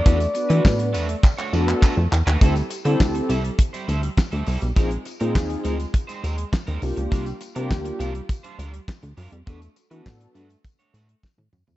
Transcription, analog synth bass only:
0.06 E2
0.50 E3
0.65 A2
0.94 E2
1.53 F2
1.97 F2
2.12 E2
2.27 D#2
2.41 D2
2.85 D3
3.00 D2
3.29 C2
3.88 D2
4.33 D2
4.47 C2
4.62 B1
4.76 A#1
5.21 A#2
5.35 D#2
5.65 D2
6.24 D#2
6.68 D#2
6.82 C2
6.97 C#2
7.12 C2
7.56 C3
7.71 D2
8.00 C2
8.59 D2
9.03 D2
9.18 F#2
9.32 F2
9.47 E2
9.91 E3
10.06 A2
10.35 G2
10.94 A2
11.38 A2
11.53 F#2
11.68 F2

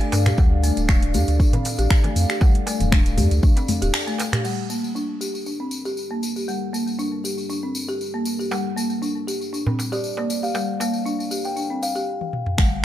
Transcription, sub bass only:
0.13 G2
0.38 D2
0.77 D1
1.15 F2
1.28 D2
1.40 A1
1.79 A1
2.16 F2
2.80 D1
3.18 F2
3.31 D2
3.82 D1
12.58 G1

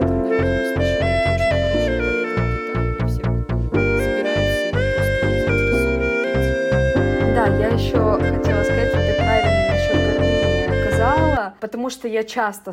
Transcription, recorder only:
0.29 A4
0.43 C5
0.79 D5
1.02 E5
1.39 E5
1.51 D5
1.88 C5
2.00 A#4
2.24 A4
3.75 A#4
3.99 C5
4.24 D5
4.74 C5
5.49 A#4
5.99 A#4
6.24 C5
8.23 C5
8.47 D5
8.51 C5
8.97 D5
9.21 F5
9.46 E5
9.72 D5
10.20 D5
10.70 C5

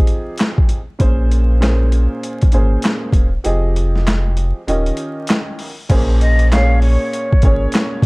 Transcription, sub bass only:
1.00 A#1
2.53 G#1
3.13 D#1
3.45 F1
4.68 D#1
5.90 A#1
7.43 G#1

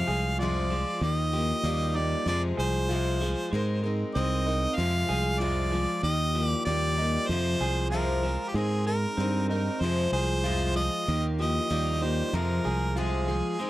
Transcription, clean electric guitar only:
Already playing: F3
0.08 G#4
0.39 F4
0.70 F3
1.02 D#3
1.33 F3
1.64 G3
1.95 D#4
2.27 F3
2.57 G#4
2.89 F4
3.21 F3
3.52 G#3
3.83 G#3
4.15 C4
4.46 D#4
4.77 F3
5.09 G#4
5.40 F4
5.72 F3
6.03 D#3
6.35 F3
6.66 G3
6.98 D#4
7.29 F3
7.61 G#4
7.92 F4
8.23 F3
8.55 G#3
8.86 G#3
9.17 C4
9.49 D#4
9.82 F3
10.13 G#4
10.44 F4
10.76 F3
11.08 D#3
11.40 F3
11.71 G3
12.02 D#4
12.34 F3
12.65 G#4
12.96 F4
13.28 F3
13.59 G#3

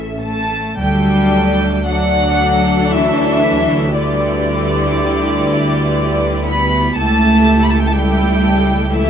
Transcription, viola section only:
Already playing: C#4 A4
0.79 F#3 D4
1.87 F#3 D4
3.94 G3 E4
6.98 A3 E4
7.95 A3 E4
8.92 A3 E4

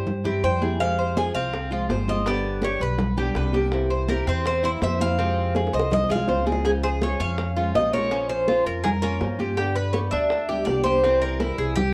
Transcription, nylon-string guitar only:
0.06 muted nylon-string guitar stroke
0.24 E3 G3 C4 E4
0.44 E3 G3 C4 E4
0.62 E3 G3 C4 E4
0.80 C3 F3 G#3 C4 F4
1.16 F3 G#3 C4 F4
1.53 muted nylon-string guitar stroke
1.71 F3 G#3 C4 F4
1.90 F3 G#3 C4 F4
2.08 F3 G#3 C4 F4
2.27 D3 G3 B3 D4 G4
2.63 G3 B3 D4 G4
2.99 muted nylon-string guitar stroke
3.17 G3 B3 D4 G4
3.35 G3 B3 D4 G4
3.53 G3 B3 D4 G4
3.72 C3 E3 A#3 C4 E4
4.08 E3 A#3 C4 E4
4.44 muted nylon-string guitar stroke
4.63 E3 A#3 C4 E4
4.81 E3 A#3 C4 E4
4.99 E3 A#3 C4 E4
5.18 C3 F3 G#3 C4 F4
5.55 F3 G#3 C4 F4
5.90 muted nylon-string guitar stroke
6.09 F3 G#3 C4 F4
6.29 F3 G#3 C4 F4
6.46 F3 G#3 C4 F4
6.65 C#3 F3 G#3 C#4 F4
7.01 F3 G#3 C#4 F4
7.38 muted nylon-string guitar stroke
7.56 F3 G#3 C#4 F4
7.75 F3 G#3 C#4 F4
7.93 F3 G#3 C#4 F4
8.11 F3 A#3 C#4 F4
8.48 F3 A#3 C#4 F4
8.85 muted nylon-string guitar stroke
9.02 A#3 C#4 F4
9.21 F3 A#3 C#4 F4
9.39 A#3 C#4 F4
9.58 D3 G3 B3 D4 G4
9.95 G3 B3 D4 G4
10.31 muted nylon-string guitar stroke
10.50 G3 B3 D4 G4
10.67 G3 B3 D4 G4
10.85 G3 B3 D4 G4
11.04 C3 E3 G3 C4 E4
11.40 E3 G3 C4 E4
11.77 muted nylon-string guitar stroke

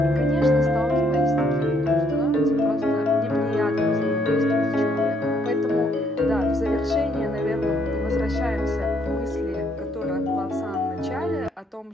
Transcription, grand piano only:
Already playing: E3
0.42 D3
0.90 C4
1.38 C3
1.86 E3
2.34 D#3
2.82 C#4
3.30 C#3
3.78 E3
4.26 D#3
4.74 C#4
5.22 C#3
5.70 E3
6.18 D#3
6.66 C#4
7.15 C#3
7.62 E3
8.10 D#3
8.58 C#4
9.06 C#3
9.53 E3
10.02 D#3
10.51 C#4
10.98 C#3

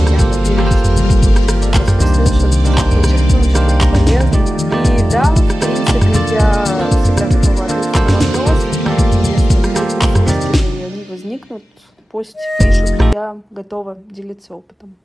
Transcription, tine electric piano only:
Already playing: A#3 D4 F#4 A4 C5
0.18 A#3 F4 G4 A4 C5
0.57 A#3 F4 G4 A4 A#4
0.67 C5
1.49 F4 A#4
1.62 A4 D5
1.75 C5 F5
1.88 D5 G5
1.99 A#3 D4 D#4 G4 C5
2.64 A#3 D4 D#4 G4 A#4
2.74 C5
3.54 A#3 D4 D#4 G4 C5 F5
3.69 G5
3.81 A#5
4.32 A3 D#4 F4 G4 D5
4.71 A3 D#4 F4 G4 D5
5.61 A3 D#4 F4 G4 D5
6.12 A#3 D4 F4 A4 D5
6.78 A#3 C4 F4 A4 C5
6.85 D4
7.68 A#3 D4 F4 A4 C5
7.94 A#3 D4 F#4 A4 C5
8.45 A#3 F4 G4 A4 C5
8.85 A3 F4 G4 A4 D5
8.91 A#3
9.75 A#3 F4 G4 A4 C5
10.26 C4 D#4 G4 A#4 D5
12.59 A3 D#4 F4 G4 D#5
12.99 A3 D#4 F4 G4 A4

